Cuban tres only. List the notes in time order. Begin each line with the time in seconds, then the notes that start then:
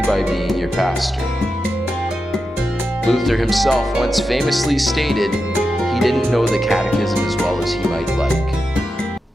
Already playing: G4
0.27 C#4
0.73 G4
1.19 E4
1.65 C5
1.88 C4
2.11 D#4
2.57 C4
3.03 F4
3.49 G4
3.95 C#4
4.41 G4
4.87 E4
5.33 C5
5.56 C4
6.02 D#4
6.47 C5
6.71 A#4
7.16 A#3
7.62 F4
8.08 C5
8.53 E4
8.76 G4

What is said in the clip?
by being your pastor. Luther himself once famously stated he didn't know the catechism as well as he might like.